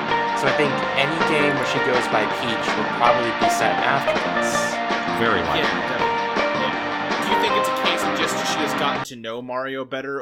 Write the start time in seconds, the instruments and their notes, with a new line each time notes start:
Already playing: distorted electric guitar D4, tonewheel organ D5 D6
0.07 picked electric bass G1, overdriven electric guitar G2 D3 G3 A#3 D4 A#4, tonewheel organ A#4 G5, kick, open hi-hat, tambourine
0.11 clean electric guitar A#4
0.25 overdriven electric guitar G2 D3 G3 A#3 D4 A#4, tambourine
0.44 overdriven electric guitar G2 D3 G3 A#3 D4 A#4, clean electric guitar D5, snare, open hi-hat, tambourine
0.63 picked electric bass D2, overdriven electric guitar G2 D3 G3 A#3 D4 A#4, clean electric guitar C5, kick, tambourine
0.82 overdriven electric guitar G2 D3 G3 A#3 D4 A#4, kick, open hi-hat
0.92 picked electric bass G1
1.00 overdriven electric guitar G2 D3 G3 A#3 D4 A#4, tambourine
1.11 picked electric bass G1
1.19 overdriven electric guitar G2 D3 G3 A#3 D4 A#4, clean electric guitar A#4, snare, open hi-hat, tambourine
1.30 picked electric bass D2
1.36 overdriven electric guitar G2 D3 G3 A#3 D4 A#4, picked electric bass G2, tambourine
1.41 clean electric guitar D5
1.55 picked electric bass G1, overdriven electric guitar G2 D3 G3 A#3 D4 A#4, kick, open hi-hat, tambourine
1.59 clean electric guitar C5
1.66 tambourine
1.73 overdriven electric guitar G2 D3 G3 A#3 D4 A#4, clean electric guitar A#4, tambourine
1.85 tambourine
1.92 overdriven electric guitar G2 D3 G3 A#3 D4 A#4, snare, open hi-hat, tambourine
2.03 tambourine
2.11 picked electric bass D2, overdriven electric guitar G2 D3 G3 A#3 D4 A#4, kick, tambourine
2.22 tambourine
2.29 overdriven electric guitar G2 D3 G3 A#3 D4 A#4, kick, open hi-hat
2.40 picked electric bass G1, tambourine
2.47 overdriven electric guitar G2 D3 G3 A#3 D4 A#4, tambourine
2.59 picked electric bass G1, tambourine
2.66 overdriven electric guitar G2 D3 G3 A#3 D4 A#4, snare, open hi-hat, tambourine
2.78 picked electric bass D2
2.85 picked electric bass A1, overdriven electric guitar G2 D3 G3 A#3 D4 A#4, tambourine
2.95 tambourine
3.03 picked electric bass A#1, overdriven electric guitar A#2 D3 F3 A#3 D4 A#4, clean electric guitar D5, tonewheel organ F5, kick, tambourine, crash
3.22 overdriven electric guitar A#2 D3 F3 A#3 D4 A#4, tambourine
3.41 overdriven electric guitar A#2 D3 F3 A#3 D4 A#4, clean electric guitar F5, snare, open hi-hat, tambourine
3.59 picked electric bass F2, overdriven electric guitar A#2 D3 F3 A#3 D4 A#4, clean electric guitar G5, kick, tambourine
3.78 overdriven electric guitar A#2 D3 F3 A#3 D4 A#4, clean electric guitar F5, kick, open hi-hat
3.89 picked electric bass A#1
3.96 overdriven electric guitar A#2 D3 F3 A#3 D4 A#4, tambourine
4.07 picked electric bass A#1, clean electric guitar D#5
4.14 overdriven electric guitar A#2 D3 F3 A#3 D4 A#4, snare, open hi-hat, tambourine
4.25 picked electric bass F2
4.33 overdriven electric guitar A#2 D3 F3 A#3 D4 A#4, picked electric bass A#2, clean electric guitar D5, tambourine
4.50 picked electric bass A#1, overdriven electric guitar A#2 D3 F3 A#3 D4 A#4, kick, open hi-hat, tambourine
4.55 clean electric guitar D5
4.70 overdriven electric guitar A#2 D3 F3 A#3 D4 A#4, clean electric guitar F5, tambourine
4.89 overdriven electric guitar A#2 D3 F3 A#3 D4 A#4, snare, open hi-hat, tambourine
5.07 picked electric bass F2, overdriven electric guitar A#2 D3 F3 A#3 D4 A#4, kick, tambourine
5.25 overdriven electric guitar A#2 D3 F3 A#3 D4 A#4, kick, open hi-hat
5.35 picked electric bass A#1
5.43 overdriven electric guitar A#2 D3 F3 A#3 D4 A#4, tambourine
5.53 picked electric bass A#1
5.62 overdriven electric guitar A#2 D3 F3 A#3 D4 A#4, snare, open hi-hat, tambourine
5.72 picked electric bass F2, tambourine
5.80 picked electric bass G#1, overdriven electric guitar A#2 D3 F3 A#3 D4 A#4, tambourine
5.98 picked electric bass G1, overdriven electric guitar G2 D3 G3 A#3 D4 A#4, clean electric guitar A#4, tonewheel organ D5 G5 D6, kick, open hi-hat, tambourine
6.17 overdriven electric guitar G2 D3 G3 A#3 D4 A#4, tambourine
6.36 overdriven electric guitar G2 D3 G3 A#3 D4 A#4, clean electric guitar D5, snare, open hi-hat, tambourine
6.54 picked electric bass D2, overdriven electric guitar G2 D3 G3 A#3 D4 A#4, clean electric guitar C5, kick, tambourine
6.66 clean electric guitar D5
6.72 overdriven electric guitar G2 D3 G3 A#3 D4 A#4, kick, open hi-hat
6.83 picked electric bass G1
6.91 overdriven electric guitar G2 D3 G3 A#3 D4 A#4, tambourine
7.01 picked electric bass G1
7.09 overdriven electric guitar G2 D3 G3 A#3 D4 A#4, snare, open hi-hat, tambourine
7.19 picked electric bass D2, tambourine
7.28 overdriven electric guitar G2 D3 G3 A#3 D4 A#4, picked electric bass G2, clean electric guitar A#4, tambourine
7.46 picked electric bass C2, overdriven electric guitar C3 G3 C4 D#4 G4, tonewheel organ C5 D#5 G5, kick, open hi-hat, tambourine
7.50 clean electric guitar C5
7.65 overdriven electric guitar C3 G3 C4 D#4 G4, tambourine
7.76 tambourine
7.83 overdriven electric guitar C3 G3 C4 D#4 G4, snare, open hi-hat, tambourine
8.01 picked electric bass G2, overdriven electric guitar C3 G3 C4 D#4 G4, kick, tambourine
8.21 overdriven electric guitar C3 G3 C4 D#4 G4, kick, snare
8.31 picked electric bass C2
8.38 overdriven electric guitar C3 G3 C4 D#4 G4, high tom, tambourine
8.49 picked electric bass C2, tambourine
8.58 picked electric bass D2, overdriven electric guitar C3 G3 C4 D#4 G4, mid tom, tambourine
8.69 tambourine
8.76 picked electric bass C2, overdriven electric guitar C3 G3 C4 D#4 G4, floor tom
8.95 picked electric bass C2, overdriven electric guitar C3 D#3 G3, kick, open hi-hat